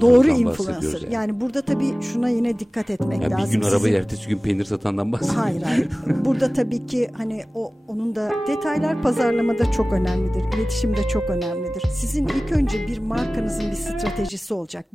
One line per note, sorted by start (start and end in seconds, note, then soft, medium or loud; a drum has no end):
0.00 1.64 D3 soft
0.00 1.64 F3 soft
0.00 1.64 C4 medium
0.00 1.70 E4 medium
0.00 0.59 F4 medium
1.67 2.52 E3 soft
1.67 2.52 G#3 medium
1.67 2.52 D4 medium
3.00 5.17 A2 medium
3.00 5.17 G3 medium
3.00 5.17 C4 medium
5.21 5.83 D#3 medium
5.21 5.84 F#3 soft
5.21 5.84 C#4 medium
6.09 7.38 D3 soft
6.09 7.38 F3 soft
6.09 7.38 C4 medium
8.29 9.15 G4 medium
8.29 9.20 G#4 medium
8.74 9.58 E3 medium
8.74 9.59 G#3 soft
8.74 9.59 D4 medium
9.17 9.60 G#4 medium
9.17 9.58 A#4 medium
9.61 11.18 A1 loud
9.61 12.22 A2 medium
9.61 12.23 G3 medium
9.61 12.23 C4 medium
9.61 12.24 D4 medium
9.61 10.51 A4 loud
9.61 kick loud
9.61 closed hi-hat medium
9.66 12.25 A4 medium
10.07 closed hi-hat medium
10.52 10.94 B4 loud
10.52 cross-stick loud
10.52 closed hi-hat medium
10.94 12.61 C5 loud
10.94 closed hi-hat medium
11.22 11.38 E1 medium
11.41 closed hi-hat medium
11.66 11.73 G1 medium
11.84 12.25 G1 medium
11.84 kick loud
11.84 closed hi-hat medium
12.24 12.94 D#1 loud
12.24 13.14 D#3 medium
12.24 13.14 C#4 medium
12.24 13.15 F4 medium
12.24 13.15 F#4 medium
12.24 13.15 G#4 medium
12.29 cross-stick loud
12.29 closed hi-hat medium
12.55 kick loud
12.67 12.70 G4 medium
12.67 12.83 G#4 loud
12.73 closed hi-hat medium
12.98 13.15 C#1 medium
13.12 14.29 D1 loud
13.12 14.29 D3 medium
13.12 14.29 C4 medium
13.12 13.86 E4 medium
13.12 14.29 E5 medium
13.16 14.29 F3 medium
13.16 14.29 G4 medium
13.16 closed hi-hat medium
13.60 closed hi-hat medium
13.86 14.29 F4 medium
14.05 cross-stick loud
14.05 closed hi-hat loud